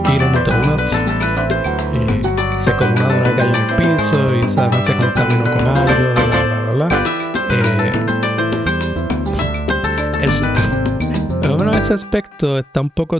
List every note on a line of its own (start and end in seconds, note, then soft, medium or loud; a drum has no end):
0.00 0.43 E2 medium
0.00 0.18 G3 loud
0.00 0.35 A4 medium
0.00 0.35 C5 medium
0.00 0.20 D5 loud
0.05 0.29 G3 medium
0.05 0.29 G4 medium
0.05 1.56 E5 medium
0.05 0.29 G5 medium
0.05 high bongo medium
0.05 high conga soft
0.05 maracas medium
0.19 0.34 F#3 medium
0.19 1.80 D5 medium
0.19 high conga soft
0.19 claves medium
0.19 maracas soft
0.33 0.42 E3 medium
0.33 0.46 B3 medium
0.33 0.45 B4 medium
0.33 0.42 C5 medium
0.33 0.46 D5 medium
0.33 high bongo medium
0.33 high conga medium
0.33 maracas soft
0.48 0.89 B1 medium
0.48 0.77 D3 medium
0.48 0.72 G3 medium
0.48 0.72 G4 medium
0.48 0.78 B4 medium
0.48 0.72 G5 medium
0.48 high bongo soft
0.48 high conga soft
0.48 maracas medium
0.63 high bongo medium
0.63 high conga soft
0.63 claves medium
0.63 maracas medium
0.77 0.92 D3 medium
0.77 1.02 B3 medium
0.77 1.01 B4 medium
0.77 1.22 B4 medium
0.77 1.02 D5 medium
0.77 high bongo soft
0.77 high conga soft
0.77 maracas soft
0.91 1.59 A1 medium
0.91 1.07 D3 medium
0.91 1.08 A4 medium
0.91 high bongo medium
0.91 low bongo medium
0.91 high conga medium
0.91 maracas soft
1.06 1.22 C3 medium
1.06 1.30 G3 medium
1.06 1.31 G4 loud
1.06 2.99 A4 medium
1.06 1.31 G5 medium
1.06 high bongo soft
1.06 high conga medium
1.06 maracas medium
1.20 1.36 E3 medium
1.20 1.37 B4 medium
1.20 high bongo medium
1.20 high conga soft
1.20 claves medium
1.20 maracas medium
1.36 1.43 D3 medium
1.36 1.48 C4 medium
1.36 1.43 B4 medium
1.36 1.48 C5 medium
1.36 1.48 E5 medium
1.36 high bongo soft
1.36 high conga soft
1.36 maracas soft
1.50 2.20 E3 medium
1.50 1.63 C4 medium
1.50 2.67 C5 medium
1.50 1.63 E5 medium
1.50 high bongo medium
1.50 high conga medium
1.50 maracas soft
1.64 2.06 D2 medium
1.64 1.89 F#3 medium
1.64 1.89 F#4 medium
1.64 1.89 F#5 medium
1.64 high conga soft
1.64 claves medium
1.64 maracas medium
1.79 high bongo medium
1.79 high conga soft
1.79 maracas medium
1.94 2.18 A3 medium
1.94 2.19 A4 medium
1.94 2.19 C5 medium
1.94 high bongo soft
1.94 high conga soft
1.94 maracas soft
2.08 2.76 G1 medium
2.08 high bongo medium
2.08 low bongo medium
2.08 high conga medium
2.08 claves medium
2.08 maracas soft
2.23 2.36 F#3 medium
2.23 2.36 F#4 medium
2.23 2.36 F#5 medium
2.23 high bongo soft
2.23 maracas medium
2.38 2.62 F#3 medium
2.38 2.65 F#3 medium
2.38 2.62 F#4 medium
2.38 3.53 D5 medium
2.38 2.62 F#5 medium
2.38 high bongo medium
2.38 maracas medium
2.52 high conga soft
2.52 claves medium
2.52 maracas soft
2.66 2.81 F#3 medium
2.66 2.79 B3 medium
2.66 2.79 B4 medium
2.66 2.87 C5 medium
2.66 2.79 D5 medium
2.66 high bongo medium
2.66 high conga loud
2.66 maracas soft
2.81 3.22 G2 loud
2.81 2.89 D3 medium
2.81 3.05 F#3 medium
2.81 3.06 F#4 medium
2.81 2.87 B4 medium
2.81 3.06 F#5 medium
2.81 high bongo soft
2.81 high conga soft
2.81 maracas medium
2.96 3.10 D3 medium
2.96 3.25 B4 medium
2.96 high bongo medium
2.96 high conga soft
2.96 claves medium
2.96 maracas medium
3.10 3.24 C3 medium
3.10 3.35 B3 medium
3.10 5.00 A4 medium
3.10 3.35 B4 medium
3.10 3.36 D5 medium
3.10 high bongo soft
3.10 high conga soft
3.10 maracas soft
3.25 3.93 A2 medium
3.25 3.39 D3 medium
3.25 3.45 B4 medium
3.25 high bongo medium
3.25 low bongo medium
3.25 high conga medium
3.25 maracas soft
3.39 3.54 E3 medium
3.39 3.64 G3 medium
3.39 3.65 G4 medium
3.39 3.68 C5 medium
3.39 3.65 G5 medium
3.39 high bongo soft
3.39 high conga medium
3.39 maracas medium
3.54 3.69 G3 medium
3.54 4.86 D5 medium
3.54 high bongo medium
3.54 claves medium
3.54 maracas medium
3.69 3.84 E3 medium
3.69 3.82 C4 medium
3.69 3.83 C5 medium
3.69 3.82 C5 medium
3.69 3.83 E5 medium
3.69 high bongo soft
3.69 high conga soft
3.69 maracas soft
3.83 3.98 E3 medium
3.83 3.97 C4 medium
3.83 3.98 C5 medium
3.83 3.97 C5 medium
3.83 3.97 E5 medium
3.83 high bongo medium
3.83 high conga loud
3.83 maracas soft
3.98 4.26 G#2 medium
3.98 4.54 D#3 medium
3.98 4.22 G#3 medium
3.98 4.22 G#4 medium
3.98 5.02 C5 medium
3.98 4.23 G#5 medium
3.98 high conga soft
3.98 claves medium
3.98 maracas medium
4.13 high bongo medium
4.13 maracas medium
4.27 4.41 G#2 medium
4.27 4.52 C4 medium
4.27 4.52 C5 medium
4.27 4.52 D#5 medium
4.27 high bongo soft
4.27 high conga soft
4.27 maracas soft
4.42 5.10 G2 medium
4.42 high bongo medium
4.42 low bongo medium
4.42 high conga medium
4.42 claves medium
4.42 maracas soft
4.57 4.69 G3 loud
4.57 4.69 G4 loud
4.57 4.69 G5 loud
4.57 high bongo soft
4.57 high conga soft
4.57 maracas medium
4.71 4.95 G3 medium
4.71 4.85 G3 medium
4.71 4.95 G4 medium
4.71 6.21 E5 loud
4.71 4.96 G5 medium
4.71 high bongo medium
4.71 maracas medium
4.86 5.00 F#3 medium
4.86 5.91 D5 medium
4.86 high conga soft
4.86 claves medium
4.86 maracas soft
5.00 5.09 E3 medium
5.00 5.13 B3 medium
5.00 5.13 B4 medium
5.00 5.08 C5 medium
5.00 5.13 D5 medium
5.00 high bongo medium
5.00 high conga loud
5.00 maracas soft
5.15 5.56 B2 medium
5.15 5.44 D3 medium
5.15 5.39 G3 medium
5.15 5.39 G4 medium
5.15 5.45 B4 medium
5.15 5.40 G5 medium
5.15 high bongo soft
5.15 maracas medium
5.30 high bongo medium
5.30 high conga soft
5.30 claves medium
5.30 maracas medium
5.45 5.72 D3 medium
5.45 5.69 B3 medium
5.45 5.81 B4 medium
5.45 5.69 B4 medium
5.45 5.69 D5 medium
5.45 high bongo soft
5.45 high conga soft
5.45 maracas soft
5.59 5.86 D2 medium
5.59 high bongo medium
5.59 low bongo medium
5.59 high conga medium
5.59 maracas soft
5.74 5.88 E3 medium
5.74 5.87 F3 medium
5.74 5.87 F4 medium
5.74 5.89 C5 medium
5.74 5.87 F5 medium
5.74 high bongo soft
5.74 high conga medium
5.74 maracas medium
5.87 6.00 D2 loud
5.87 5.96 F3 loud
5.87 6.16 A4 loud
5.87 5.98 A4 medium
5.87 5.98 C5 medium
5.87 6.19 C5 loud
5.87 5.98 D5 loud
5.87 low bongo loud
5.87 high conga medium
5.87 claves medium
5.87 maracas medium
5.92 6.21 D5 medium
6.16 6.29 D2 medium
6.16 6.24 F3 loud
6.16 6.31 A4 loud
6.16 6.28 A4 medium
6.16 6.28 C5 medium
6.16 6.33 C5 loud
6.16 6.28 D5 medium
6.16 low bongo loud
6.16 high conga loud
6.16 claves medium
6.16 maracas medium
6.22 6.35 D5 medium
6.32 6.43 D2 medium
6.32 6.40 F3 medium
6.32 7.67 A4 medium
6.32 6.42 A4 medium
6.32 6.42 C5 medium
6.32 6.98 C5 medium
6.32 6.42 D5 medium
6.32 6.94 D5 medium
6.32 low bongo loud
6.32 high conga medium
6.32 claves loud
6.32 maracas loud
6.90 7.01 G1 medium
6.90 6.98 D3 medium
6.90 7.00 F4 loud
6.90 8.95 G4 medium
6.90 7.00 G4 loud
6.90 7.00 B4 medium
6.90 7.41 B4 medium
6.90 low bongo medium
6.90 high conga medium
6.90 claves medium
6.90 maracas medium
6.94 8.23 D5 medium
7.05 7.29 E3 medium
7.05 7.30 E4 medium
7.05 8.55 E5 loud
7.05 high bongo medium
7.05 maracas medium
7.20 high conga soft
7.20 claves medium
7.20 maracas soft
7.34 7.59 G3 medium
7.34 7.59 G4 medium
7.34 7.56 C5 loud
7.34 high bongo medium
7.34 high conga loud
7.34 maracas soft
7.49 7.90 G2 medium
7.49 7.63 B4 medium
7.49 high bongo soft
7.49 high conga soft
7.49 maracas medium
7.61 7.76 E4 medium
7.61 7.70 A#4 medium
7.61 8.14 B4 medium
7.61 high bongo medium
7.61 high conga soft
7.61 claves medium
7.65 7.77 E5 medium
7.65 maracas medium
7.79 7.91 B3 medium
7.79 9.69 A4 medium
7.79 7.91 B4 medium
7.79 high bongo soft
7.79 high conga soft
7.79 maracas soft
7.94 8.61 A2 medium
7.94 8.06 E3 medium
7.94 8.06 E4 medium
7.94 high bongo medium
7.94 low bongo medium
7.94 high conga medium
7.94 maracas soft
8.08 8.32 G3 medium
8.08 8.32 G4 medium
8.08 8.38 C5 medium
8.08 high bongo soft
8.08 high conga medium
8.08 maracas medium
8.23 9.83 D5 medium
8.23 high bongo medium
8.23 high conga soft
8.23 claves medium
8.23 maracas medium
8.38 8.62 E3 medium
8.38 8.62 E4 medium
8.38 8.66 C5 medium
8.38 high bongo soft
8.38 high conga soft
8.38 maracas soft
8.52 high bongo medium
8.52 high conga loud
8.52 maracas soft
8.66 8.93 E2 medium
8.66 8.91 G3 medium
8.66 8.91 G4 medium
8.66 9.70 C5 medium
8.66 claves medium
8.66 maracas medium
8.81 high bongo medium
8.81 high conga soft
8.81 maracas medium
8.96 9.09 E2 medium
8.96 9.20 E3 medium
8.96 9.20 E4 medium
8.96 high bongo soft
8.96 high conga soft
8.96 maracas soft
9.10 9.78 D2 medium
9.10 high bongo medium
9.10 low bongo medium
9.10 high conga medium
9.10 claves medium
9.10 maracas soft
9.24 9.37 G3 medium
9.24 9.38 G4 medium
9.24 high bongo soft
9.24 high conga soft
9.24 maracas medium
9.39 9.64 D3 medium
9.39 9.64 D4 medium
9.39 10.88 E5 medium
9.39 high bongo medium
9.39 maracas medium
9.54 high conga soft
9.54 claves medium
9.54 maracas soft
9.68 9.93 G3 medium
9.68 9.93 G4 medium
9.68 10.49 C5 loud
9.68 high bongo medium
9.68 high conga medium
9.68 maracas soft
9.83 10.24 D2 medium
9.83 10.13 A4 medium
9.83 high bongo soft
9.83 high conga soft
9.83 maracas medium
9.98 10.10 D4 medium
9.98 10.10 D5 medium
9.98 high bongo medium
9.98 claves medium
9.98 maracas medium
10.13 10.25 A3 medium
10.13 10.25 A4 medium
10.13 12.04 A4 medium
10.13 high bongo soft
10.13 high conga soft
10.13 maracas soft
10.26 10.95 G#1 medium
10.26 10.39 D3 medium
10.26 10.39 D4 medium
10.26 11.89 D5 medium
10.26 high bongo medium
10.26 low bongo medium
10.26 high conga medium
10.26 maracas soft
10.42 10.66 D#3 medium
10.42 10.66 D#4 medium
10.42 10.62 B4 medium
10.42 high bongo soft
10.42 high conga medium
10.42 maracas medium
10.56 11.40 C5 medium
10.56 high bongo medium
10.56 claves medium
10.56 maracas medium
10.71 10.95 C3 medium
10.71 10.95 C4 medium
10.71 high bongo soft
10.71 high conga soft
10.71 maracas soft
10.86 high bongo medium
10.86 high conga loud
10.86 maracas soft
11.00 11.27 D#2 medium
11.00 11.24 D#3 medium
11.00 11.25 D#4 medium
11.00 high conga medium
11.00 claves medium
11.00 maracas medium
11.14 high bongo medium
11.14 low conga medium
11.14 maracas medium
11.29 11.43 F2 medium
11.29 11.53 C3 medium
11.29 11.53 C4 medium
11.29 high bongo soft
11.29 maracas soft
11.43 11.70 G2 medium
11.43 high bongo medium
11.43 low bongo medium
11.43 low conga medium
11.43 claves medium
11.43 maracas soft
11.58 11.71 D3 medium
11.58 11.71 D4 medium
11.58 high bongo soft
11.58 low conga medium
11.58 maracas medium
11.72 11.87 G1 medium
11.72 11.86 G3 medium
11.72 11.86 D4 medium
11.72 11.86 E4 medium
11.72 11.87 G4 medium
11.72 11.87 A4 medium
11.72 11.87 B4 medium
11.72 low bongo medium
11.72 low conga medium
11.72 claves medium
11.72 maracas medium